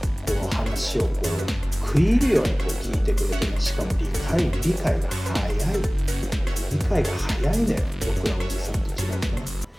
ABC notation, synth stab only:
X:1
M:4/4
L:1/16
Q:"Swing 16ths" 1/4=124
K:F#m
V:1 name="Synth stab"
z2 [CFcf] z2 [CFce]4- [CFce] [CFca] z4 z | z2 [CFcf] z2 [CFce]4- [CFce] z [CFcf] z2 [CFcf]2- | [CFcf]2 [CFcf] z2 [CFce]4- [CFce] [CFca] z4 z | z2 [CFcf] z2 [CFce]4- [CFce] [CFca] z4 z |
z2 [CFcf] z2 [CFce]4- [CFce] [CFca] z4 z |]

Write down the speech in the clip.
こう話をこう食い入るようにこう聞いてくれてねしかも理解理解が早い。理解が早いのよ僕らおじさんと違ってね。